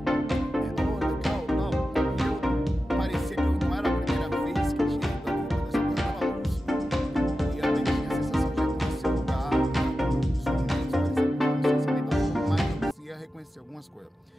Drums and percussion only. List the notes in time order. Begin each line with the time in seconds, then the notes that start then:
0.31 kick, snare, clap
0.78 kick, closed hi-hat
1.01 closed hi-hat
1.25 kick, snare, clap, closed hi-hat
1.49 closed hi-hat
1.72 kick, closed hi-hat
1.96 closed hi-hat
2.20 kick, snare, clap, closed hi-hat
2.43 closed hi-hat
2.67 kick, closed hi-hat
2.90 closed hi-hat
3.14 kick, snare, clap, closed hi-hat
3.38 closed hi-hat
3.61 kick, closed hi-hat
3.85 closed hi-hat
4.08 kick, snare, clap, closed hi-hat
4.32 closed hi-hat
4.56 kick, closed hi-hat
4.79 closed hi-hat
5.03 kick, snare, clap, closed hi-hat
5.27 closed hi-hat
5.50 kick, closed hi-hat
5.74 closed hi-hat
5.98 kick, snare, clap, closed hi-hat
6.21 closed hi-hat
6.45 kick, closed hi-hat, shaker
6.56 shaker
6.68 closed hi-hat, shaker
6.80 shaker
6.92 kick, snare, clap, closed hi-hat, shaker
7.04 shaker
7.16 closed hi-hat, shaker
7.27 shaker
7.39 kick, closed hi-hat, shaker
7.51 shaker
7.63 closed hi-hat, shaker
7.75 shaker
7.87 kick, snare, clap, closed hi-hat, shaker
7.98 shaker
8.10 closed hi-hat, shaker
8.22 shaker
8.34 kick, closed hi-hat, shaker
8.45 shaker
8.57 closed hi-hat, shaker
8.69 shaker
8.81 kick, snare, clap, closed hi-hat, shaker
8.93 shaker
9.05 closed hi-hat, shaker
9.16 shaker
9.28 kick, closed hi-hat, shaker
9.40 shaker
9.52 closed hi-hat, shaker
9.64 shaker
9.75 kick, snare, clap, closed hi-hat, shaker
9.87 shaker
9.99 closed hi-hat, shaker
10.11 shaker
10.23 kick, closed hi-hat, shaker
10.34 shaker
10.46 closed hi-hat, shaker
10.58 shaker
10.70 kick, snare, clap, closed hi-hat, shaker
10.82 shaker
10.94 closed hi-hat, shaker
11.05 shaker
12.12 kick, closed hi-hat, crash, shaker
12.23 closed hi-hat, shaker
12.35 open hi-hat, shaker
12.47 closed hi-hat, shaker
12.59 kick, snare, clap, closed hi-hat, shaker
12.71 closed hi-hat, shaker
12.83 open hi-hat, shaker